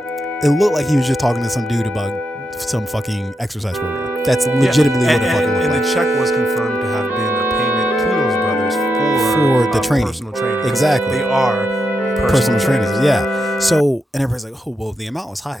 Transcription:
<<
  \new Staff \with { instrumentName = "Flute" } { \time 4/4 \key e \minor \tempo 4 = 71 fis''4 g''2~ g''8 r8 | g''1 | fis''2.~ fis''8 r8 | e''1 | }
  \new Staff \with { instrumentName = "Oboe" } { \time 4/4 \key e \minor b'2.~ b'8 r8 | b'1 | c''2.~ c''8 r8 | b'1 | }
  \new Staff \with { instrumentName = "Clarinet" } { \time 4/4 \key e \minor e'2.~ e'8 r8 | g'8 b'4. a'4. g'8 | fis'4 a'16 g'16 fis'16 d'16 e'4.~ e'16 r16 | g'8 b'4. a'4 g'4 | }
  \new Staff \with { instrumentName = "French horn" } { \time 4/4 \key e \minor b'2.~ b'8 r8 | b1 | a2.~ a8 r8 | g1 | }
  \new Staff \with { instrumentName = "Bassoon" } { \clef bass \time 4/4 \key e \minor e,2.~ e,8 r8 | e,1 | e,2.~ e,8 r8 | c1 | }
>>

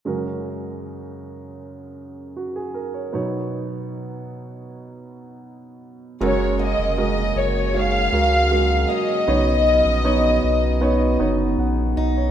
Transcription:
<<
  \new Staff \with { instrumentName = "Violin section" } { \time 4/4 \key fis \major \tempo 4 = 78 r1 | r1 | cis''8 dis''8 dis''8 cis''8 eis''4. dis''8~ | dis''2~ dis''8 r4. | }
  \new Staff \with { instrumentName = "Upright piano" } { \time 4/4 \key fis \major << { r2. fis'16 gis'16 ais'16 cis''16~ | cis''16 r2. r8. | r1 | r2. fis''8 dis''16 cis''16 | } \\ { <gis fis' ais'>1 | <b dis' cis''>1 | <gis fis' ais'>4 <gis fis' ais'>4 <gis fis' cis''>8 <gis fis' ais'>8 <gis fis' ais'>4 | <b dis' cis''>4 <b dis' cis''>4 <b dis' cis''>8 <b dis' cis''>8 r4 | } >> }
  \new Staff \with { instrumentName = "Upright piano" } { \clef bass \time 4/4 \key fis \major <fis, cis>1 | <b, fis>1 | cis4. r2 r8 | <cis fis>4. r2 r8 | }
  \new Staff \with { instrumentName = "Steel-string acoustic guitar" } { \time 4/4 \key fis \major r1 | r1 | fis,8 ais2. cis'8 | r8 cis'2. dis'8 | }
  \new Staff \with { instrumentName = "French horn section" } { \time 4/4 \key fis \major << { r1 | r1 | <cis fis fis'>1~ | <cis fis fis'>1 | } \\ { r1 | r1 | <gis ais>1 | <b dis'>1 | } >> }
  \new Staff \with { instrumentName = "Sub bass" } { \clef bass \time 4/4 \key fis \major r1 | r1 | fis,,8. eis,,8. fis,,4 cis,4 r8 | b,,8. ais,,8. b,,4 fis,,8 ais,,8 b,,8 | }
>>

